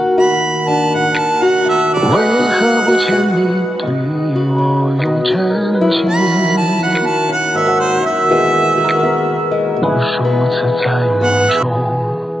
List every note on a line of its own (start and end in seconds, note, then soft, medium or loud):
0.00 0.12 D3 medium
0.00 0.67 D4 medium
0.00 0.18 F#4 medium
0.18 0.86 A3 medium
0.18 1.40 F#4 medium
0.18 0.70 B5 loud
0.68 2.37 D4 medium
0.68 0.96 A5 medium
0.94 1.62 A2 medium
0.94 1.20 F#5 medium
1.18 1.44 A5 medium
1.42 2.37 F#4 medium
1.42 1.66 F#5 medium
1.65 2.34 A3 medium
1.69 1.91 E5 loud
1.94 2.20 D5 medium
2.18 3.60 F#5 loud
2.39 3.08 D3 medium
2.39 2.87 F#4 medium
2.88 3.12 F#4 medium
3.12 3.81 A3 medium
3.12 4.34 F#4 medium
3.87 4.56 A2 medium
4.35 5.31 F#4 medium
4.58 5.05 C#3 medium
5.05 5.30 B2 medium
5.31 6.01 A2 medium
5.31 6.07 C#4 medium
5.81 8.31 E4 medium
6.07 6.76 E3 medium
6.07 7.28 C#4 medium
6.07 6.56 B5 loud
6.57 6.81 A5 medium
6.79 7.49 E2 medium
6.79 7.07 F#5 medium
7.06 7.29 A5 medium
7.29 8.25 C#4 medium
7.29 7.58 F#5 medium
7.55 8.00 G#2 medium
7.55 7.80 E5 medium
7.80 8.03 C5 medium
8.01 8.27 F#2 medium
8.06 9.48 E5 medium
8.29 8.97 E2 medium
8.29 9.03 E3 medium
8.29 9.51 G#3 medium
8.29 9.03 B3 medium
8.29 8.77 G#4 medium
8.78 11.19 G#4 medium
9.03 9.71 E3 medium
9.03 10.23 B3 medium
9.51 11.20 G#3 medium
9.76 10.44 B2 medium
10.25 11.21 B3 medium
10.52 11.18 E3 medium
11.21 11.63 E2 medium
11.21 11.63 B3 medium
11.21 11.52 F#5 loud
11.51 11.63 E5 medium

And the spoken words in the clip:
为何不见你对我用真情？无数次在梦中